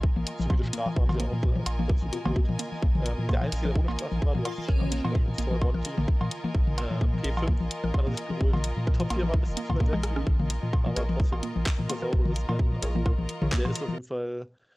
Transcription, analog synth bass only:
0, 0, Header, 1, 2, 480
1, 0, Start_track
1, 0, Tempo, 465116
1, 995, Time_signature, 4, 2, 24, 8
1, 14431, End_track
2, 0, Start_track
2, 0, Title_t, "Analog synth bass"
2, 0, Program_c, 0, 38
2, 0, Note_on_c, 0, 34, 104
2, 127, Note_off_c, 0, 34, 0
2, 167, Note_on_c, 0, 34, 92
2, 255, Note_off_c, 0, 34, 0
2, 407, Note_on_c, 0, 34, 101
2, 495, Note_off_c, 0, 34, 0
2, 647, Note_on_c, 0, 46, 83
2, 735, Note_off_c, 0, 46, 0
2, 995, Note_on_c, 0, 34, 101
2, 1327, Note_off_c, 0, 34, 0
2, 1366, Note_on_c, 0, 46, 77
2, 1682, Note_off_c, 0, 46, 0
2, 1714, Note_on_c, 0, 34, 99
2, 2047, Note_off_c, 0, 34, 0
2, 2087, Note_on_c, 0, 34, 86
2, 2175, Note_off_c, 0, 34, 0
2, 2326, Note_on_c, 0, 34, 98
2, 2414, Note_off_c, 0, 34, 0
2, 2566, Note_on_c, 0, 46, 88
2, 2654, Note_off_c, 0, 46, 0
2, 2915, Note_on_c, 0, 34, 99
2, 3247, Note_off_c, 0, 34, 0
2, 3287, Note_on_c, 0, 46, 79
2, 3602, Note_off_c, 0, 46, 0
2, 3635, Note_on_c, 0, 34, 101
2, 3967, Note_off_c, 0, 34, 0
2, 4007, Note_on_c, 0, 34, 87
2, 4095, Note_off_c, 0, 34, 0
2, 4247, Note_on_c, 0, 34, 98
2, 4335, Note_off_c, 0, 34, 0
2, 4487, Note_on_c, 0, 46, 83
2, 4575, Note_off_c, 0, 46, 0
2, 4835, Note_on_c, 0, 34, 98
2, 5167, Note_off_c, 0, 34, 0
2, 5207, Note_on_c, 0, 46, 80
2, 5522, Note_off_c, 0, 46, 0
2, 5555, Note_on_c, 0, 34, 104
2, 5887, Note_off_c, 0, 34, 0
2, 5926, Note_on_c, 0, 34, 91
2, 6014, Note_off_c, 0, 34, 0
2, 6167, Note_on_c, 0, 34, 101
2, 6254, Note_off_c, 0, 34, 0
2, 6407, Note_on_c, 0, 46, 86
2, 6494, Note_off_c, 0, 46, 0
2, 6755, Note_on_c, 0, 34, 93
2, 7087, Note_off_c, 0, 34, 0
2, 7127, Note_on_c, 0, 46, 78
2, 7442, Note_off_c, 0, 46, 0
2, 7475, Note_on_c, 0, 34, 103
2, 7807, Note_off_c, 0, 34, 0
2, 7846, Note_on_c, 0, 34, 86
2, 7934, Note_off_c, 0, 34, 0
2, 8087, Note_on_c, 0, 34, 101
2, 8175, Note_off_c, 0, 34, 0
2, 8327, Note_on_c, 0, 46, 83
2, 8415, Note_off_c, 0, 46, 0
2, 8675, Note_on_c, 0, 34, 100
2, 9007, Note_off_c, 0, 34, 0
2, 9047, Note_on_c, 0, 46, 78
2, 9362, Note_off_c, 0, 46, 0
2, 9395, Note_on_c, 0, 34, 102
2, 9767, Note_on_c, 0, 29, 87
2, 9782, Note_off_c, 0, 34, 0
2, 9855, Note_off_c, 0, 29, 0
2, 10007, Note_on_c, 0, 46, 92
2, 10197, Note_off_c, 0, 46, 0
2, 10247, Note_on_c, 0, 34, 96
2, 10563, Note_off_c, 0, 34, 0
2, 10595, Note_on_c, 0, 34, 96
2, 10927, Note_off_c, 0, 34, 0
2, 10967, Note_on_c, 0, 46, 78
2, 11282, Note_off_c, 0, 46, 0
2, 11315, Note_on_c, 0, 34, 104
2, 11647, Note_off_c, 0, 34, 0
2, 11687, Note_on_c, 0, 34, 91
2, 11775, Note_off_c, 0, 34, 0
2, 11928, Note_on_c, 0, 34, 96
2, 12015, Note_off_c, 0, 34, 0
2, 12167, Note_on_c, 0, 46, 86
2, 12255, Note_off_c, 0, 46, 0
2, 12516, Note_on_c, 0, 34, 99
2, 12847, Note_off_c, 0, 34, 0
2, 12887, Note_on_c, 0, 46, 81
2, 13202, Note_off_c, 0, 46, 0
2, 13236, Note_on_c, 0, 34, 102
2, 13567, Note_off_c, 0, 34, 0
2, 13607, Note_on_c, 0, 34, 90
2, 13695, Note_off_c, 0, 34, 0
2, 13847, Note_on_c, 0, 34, 98
2, 13935, Note_off_c, 0, 34, 0
2, 14087, Note_on_c, 0, 46, 89
2, 14175, Note_off_c, 0, 46, 0
2, 14431, End_track
0, 0, End_of_file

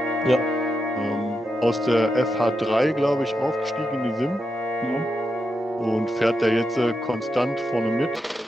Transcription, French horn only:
0, 0, Header, 1, 2, 480
1, 0, Start_track
1, 0, Key_signature, -5, "minor"
1, 0, Tempo, 981997
1, 703, Time_signature, 6, 3, 24, 8
1, 2147, Tempo, 937500
1, 4073, End_track
2, 0, Start_track
2, 0, Title_t, "French horn"
2, 0, Program_c, 0, 60
2, 0, Note_on_c, 0, 63, 108
2, 474, Note_on_c, 0, 61, 84
2, 482, Note_off_c, 0, 63, 0
2, 591, Note_on_c, 0, 65, 91
2, 598, Note_off_c, 0, 61, 0
2, 707, Note_off_c, 0, 65, 0
2, 716, Note_on_c, 0, 63, 104
2, 1198, Note_on_c, 0, 65, 94
2, 1206, Note_off_c, 0, 63, 0
2, 1441, Note_on_c, 0, 69, 108
2, 1448, Note_off_c, 0, 65, 0
2, 2150, Note_off_c, 0, 69, 0
2, 2391, Note_on_c, 0, 68, 91
2, 2628, Note_on_c, 0, 66, 92
2, 2636, Note_off_c, 0, 68, 0
2, 2873, Note_on_c, 0, 65, 106
2, 2881, Note_off_c, 0, 66, 0
2, 3356, Note_on_c, 0, 63, 84
2, 3364, Note_off_c, 0, 65, 0
2, 3581, Note_off_c, 0, 63, 0
2, 3584, Note_on_c, 0, 65, 97
2, 4073, Note_off_c, 0, 65, 0
2, 4073, End_track
0, 0, End_of_file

